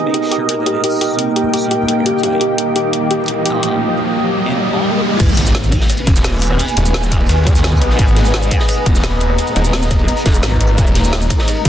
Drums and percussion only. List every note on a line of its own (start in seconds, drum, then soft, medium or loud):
0.14 closed hi-hat medium
0.31 closed hi-hat medium
0.49 closed hi-hat medium
0.66 closed hi-hat medium
0.84 closed hi-hat medium
1.01 closed hi-hat medium
1.19 closed hi-hat medium
1.36 closed hi-hat medium
1.54 closed hi-hat medium
1.71 closed hi-hat medium
1.88 closed hi-hat medium
2.06 closed hi-hat medium
2.23 closed hi-hat medium
2.41 closed hi-hat medium
2.58 closed hi-hat medium
2.76 closed hi-hat medium
2.93 closed hi-hat loud
3.11 closed hi-hat medium
3.28 closed hi-hat loud
3.46 closed hi-hat medium
3.63 closed hi-hat loud
5.20 kick loud
5.20 closed hi-hat medium
5.20 ride medium
5.20 crash loud
5.20 shaker soft
5.29 shaker soft
5.37 snare soft
5.37 closed hi-hat loud
5.37 ride medium
5.46 snare soft
5.46 shaker medium
5.55 snare loud
5.55 closed hi-hat medium
5.55 ride medium
5.63 shaker medium
5.72 kick medium
5.72 cross-stick soft
5.72 closed hi-hat loud
5.72 ride medium
5.72 shaker soft
5.80 snare medium
5.90 cross-stick soft
5.90 closed hi-hat medium
5.90 ride loud
5.90 shaker soft
5.99 ride soft
6.07 kick loud
6.07 closed hi-hat loud
6.07 ride medium
6.07 shaker soft
6.15 snare soft
6.15 shaker medium
6.24 snare loud
6.24 closed hi-hat medium
6.24 ride medium
6.24 shaker medium
6.42 closed hi-hat medium
6.42 ride medium
6.51 cross-stick soft
6.59 closed hi-hat medium
6.59 ride medium
6.59 shaker soft
6.68 ride soft
6.68 shaker soft
6.76 closed hi-hat medium
6.76 ride medium
6.86 shaker medium
6.94 snare loud
6.94 closed hi-hat medium
6.94 ride medium
7.03 snare soft
7.03 shaker medium
7.12 kick medium
7.12 closed hi-hat medium
7.12 ride medium
7.12 shaker soft
7.20 ride soft
7.29 closed hi-hat medium
7.29 ride loud
7.29 shaker soft
7.38 ride soft
7.47 kick loud
7.47 closed hi-hat loud
7.47 ride medium
7.47 shaker soft
7.55 snare soft
7.55 shaker medium
7.64 snare loud
7.64 closed hi-hat medium
7.64 ride medium
7.64 shaker soft
7.73 kick medium
7.81 cross-stick soft
7.81 closed hi-hat loud
7.81 ride medium
7.90 snare soft
7.99 kick loud
7.99 closed hi-hat medium
7.99 ride loud
7.99 shaker soft
8.08 shaker soft
8.16 snare medium
8.16 closed hi-hat medium
8.16 ride medium
8.25 snare soft
8.25 shaker medium
8.34 snare loud
8.34 closed hi-hat medium
8.34 ride medium
8.43 shaker medium
8.51 kick medium
8.51 cross-stick soft
8.51 closed hi-hat medium
8.51 ride medium
8.51 shaker soft
8.59 snare medium
8.68 cross-stick soft
8.68 closed hi-hat medium
8.68 ride loud
8.68 shaker soft
8.77 ride soft
8.86 kick loud
8.86 closed hi-hat loud
8.86 ride medium
8.86 shaker soft
8.95 snare medium
8.95 shaker medium
9.03 snare loud
9.03 closed hi-hat medium
9.03 ride medium
9.03 shaker soft
9.20 closed hi-hat medium
9.20 ride medium
9.30 cross-stick soft
9.38 closed hi-hat medium
9.38 ride medium
9.38 shaker soft
9.47 ride soft
9.47 shaker soft
9.56 closed hi-hat medium
9.56 ride medium
9.65 shaker medium
9.73 snare loud
9.73 closed hi-hat medium
9.73 ride medium
9.82 snare medium
9.82 shaker medium
9.91 kick medium
9.91 cross-stick soft
9.91 closed hi-hat medium
9.91 ride medium
9.91 shaker soft
9.99 ride soft
10.08 closed hi-hat medium
10.08 ride medium
10.08 shaker soft
10.17 ride soft
10.25 kick loud
10.25 snare loud
10.25 closed hi-hat medium
10.25 ride medium
10.25 shaker soft
10.34 shaker medium
10.43 snare loud
10.43 closed hi-hat medium
10.43 ride medium
10.43 shaker soft
10.52 kick medium
10.60 cross-stick soft
10.60 closed hi-hat medium
10.60 ride medium
10.60 shaker soft
10.78 kick loud
10.78 closed hi-hat medium
10.78 ride medium
10.78 shaker soft
10.87 shaker soft
10.95 snare medium
10.95 closed hi-hat medium
10.95 ride medium
11.04 snare soft
11.04 shaker medium
11.13 snare loud
11.13 closed hi-hat medium
11.13 ride medium
11.22 shaker medium
11.30 kick medium
11.30 cross-stick soft
11.30 closed hi-hat medium
11.30 ride medium
11.30 shaker soft
11.38 snare medium
11.48 cross-stick soft
11.48 closed hi-hat medium
11.48 ride loud
11.48 shaker medium
11.57 ride soft